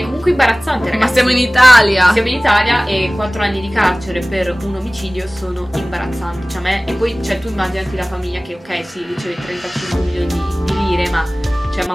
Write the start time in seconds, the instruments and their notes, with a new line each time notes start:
Already playing: sub bass D2, felt piano D3 A3 C4 F4, analog synth pad G3 G4, hammered dulcimer D5
0.05 ride
0.27 snare
0.43 ride
0.64 ride
0.80 felt piano D3 A3 C4 F4, hammered dulcimer C5, ride
1.19 open hi-hat
1.57 ride
1.78 snare
1.95 ride
2.15 ride
2.33 hammered dulcimer A4, ride
2.69 felt piano D3 A3 C4 F4, ride
2.92 snare
3.09 ride
3.47 ride
3.67 ride
3.83 sub bass C2, felt piano E3 A#3 C4 G4, ride, shaker
4.05 shaker
4.22 ride, shaker
4.43 shaker
4.60 ride, shaker
4.81 shaker
4.98 ride, shaker
5.19 shaker
5.36 ride, shaker
5.56 shaker
5.73 felt piano E3 A#3 C4 G4, snare, ride, shaker
5.94 shaker
6.12 ride, shaker
6.33 snare, shaker
6.50 ride, shaker
6.71 ride, shaker
6.87 felt piano E3 A#3 C4 G4, ride, shaker
7.09 shaker
7.26 open hi-hat, shaker
7.47 shaker
7.64 ride, shaker
7.85 snare, shaker
8.02 ride, shaker
8.22 ride, shaker
8.40 reverse cymbal
9.17 snare
9.38 snare
9.76 snare
9.92 sub bass D2, felt piano F3 C4 D4 A4, kick, ride, sub drop, shaker
10.30 hammered dulcimer G4, ride, shaker
10.51 shaker
10.67 hammered dulcimer A4, snare, ride, shaker
11.06 sub bass A1, ride, shaker
11.26 shaker
11.44 hammered dulcimer D5, kick, ride, shaker
11.65 kick
11.82 sub bass C2, ride, shaker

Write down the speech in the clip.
comunque imbarazzante, ragazzi. ma siamo in Italia. Siamo in Italia e 4 anni di carcere per un omicidio sono imbarazzanti. Cioè, a me, e poi cioè, tu immaginati la famiglia che, ok, sì, riceve 35 milioni di, di lire, ma, cioè, ma